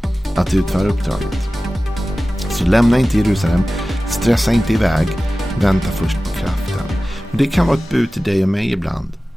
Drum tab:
CC |----------------|----------------|----------------|----------------|
HH |xxoxxxoxxxoxxxox|xxoxxxoxxxoxxxox|xxoxxxoxxxoxxxox|xxoxxxoxxxoxxxox|
TB |xxxxxxxxxxxxxxxx|xxxxxxxxxxxxxxxx|xxxxxxxxxxxxxxxx|xxxxxxxxxxxxxxxx|
SD |----o-------o---|----o-------o---|----o-------o---|----o-------o---|
BD |o---o---o---o---|o---o---o---o---|o---o---o---o---|o---o---o---o---|

CC |------x---------|
HH |----------------|
TB |----------------|
SD |o---------------|
BD |o-----o---------|